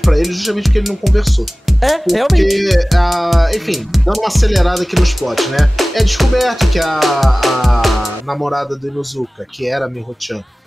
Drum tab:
HH |xxxxxxxx|xxxxxxxx|xxxxxxxx|xxxxxxxx|
SD |--------|--------|--------|o-o-o-o-|
BD |o--o-oo-|o--o-oo-|o--o-oo-|o--o-oo-|

HH |xxxxxxxx|
SD |o-o-o-o-|
BD |o--o-oo-|